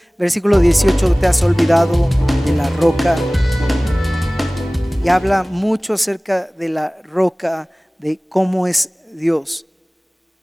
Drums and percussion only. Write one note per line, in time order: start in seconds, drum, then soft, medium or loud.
0.53 kick loud
0.53 closed hi-hat medium
0.63 snare soft
0.71 closed hi-hat loud
0.71 closed hi-hat medium
0.71 shaker medium
0.80 snare soft
0.88 snare loud
0.88 closed hi-hat medium
0.98 snare medium
0.98 shaker soft
1.06 kick loud
1.06 closed hi-hat loud
1.06 closed hi-hat medium
1.06 shaker medium
1.24 closed hi-hat loud
1.24 closed hi-hat medium
1.33 shaker soft
1.41 closed hi-hat loud
1.41 closed hi-hat medium
1.41 shaker medium
1.58 snare loud
1.58 closed hi-hat medium
1.68 shaker soft
1.76 closed hi-hat medium
1.76 open hi-hat medium
1.76 shaker medium
1.94 kick loud
1.94 closed hi-hat medium
2.03 closed hi-hat soft
2.11 kick loud
2.11 closed hi-hat loud
2.11 closed hi-hat medium
2.11 shaker medium
2.28 snare loud
2.28 closed hi-hat loud
2.28 closed hi-hat medium
2.38 shaker soft
2.47 closed hi-hat medium
2.47 shaker medium
2.56 closed hi-hat soft
2.64 snare soft
2.64 closed hi-hat medium
2.73 shaker soft
2.81 closed hi-hat medium
2.81 closed hi-hat loud
2.81 shaker medium
2.99 snare loud
2.99 closed hi-hat medium
3.08 snare soft
3.08 shaker soft
3.17 snare loud
3.17 closed hi-hat medium
3.17 open hi-hat medium
3.17 shaker medium
3.26 snare soft
3.34 kick loud
3.34 closed hi-hat loud
3.34 closed hi-hat medium
3.44 snare soft
3.52 closed hi-hat loud
3.52 closed hi-hat medium
3.52 shaker medium
3.62 snare medium
3.69 snare loud
3.69 closed hi-hat loud
3.69 closed hi-hat medium
3.78 snare medium
3.78 shaker soft
3.87 kick loud
3.87 closed hi-hat medium
3.87 closed hi-hat loud
3.87 shaker medium
4.04 closed hi-hat medium
4.14 shaker soft
4.22 closed hi-hat loud
4.22 closed hi-hat medium
4.22 shaker medium
4.39 snare loud
4.39 closed hi-hat medium
4.48 shaker soft
4.57 closed hi-hat medium
4.57 open hi-hat medium
4.57 shaker medium
4.74 kick loud
4.74 closed hi-hat medium
4.84 closed hi-hat soft
4.92 kick loud
4.92 closed hi-hat medium
4.92 shaker medium
5.10 snare loud
5.10 closed hi-hat medium
5.10 closed hi-hat loud
5.19 shaker soft
5.27 closed hi-hat medium
5.27 shaker medium
5.36 closed hi-hat soft
5.45 snare soft
5.45 closed hi-hat medium
5.54 shaker soft
5.62 closed hi-hat loud
5.62 closed hi-hat medium
5.62 shaker medium
5.80 snare loud
5.80 closed hi-hat medium
5.89 shaker soft
5.97 open hi-hat medium
5.97 shaker medium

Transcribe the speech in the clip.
versículo 18, te has olvidado de la roca. Y habla mucho acerca de la roca, de cómo es Dios.